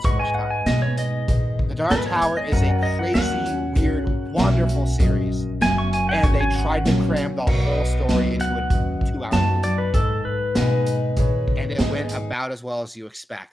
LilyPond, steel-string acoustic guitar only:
\new Staff \with { instrumentName = "Steel-string acoustic guitar" } { \time 4/4 \key b \major \tempo 4 = 97 << { r4 <gis b dis' gis'>4 r4 <gis b dis' gis'>4 | r4 <fis ais cis' fis'>8 <cis' fis'>8 r4 <fis ais cis' fis'>8 <cis' fis'>8 | r4 <fis ais cis' fis'>4 r4 <fis ais cis' fis'>4 | r4 <fis b dis' fis'>4 r4 <fis b dis' fis'>8 <dis' fis'>8 |
r4 <gis b dis' gis'>4 r4 <gis b dis' gis'>8 <dis' gis'>8 | } \\ { gis,2 dis2 | fis,2 cis2 | fis,2 cis2 | b,2 fis,2 |
gis,2 dis2 | } >> }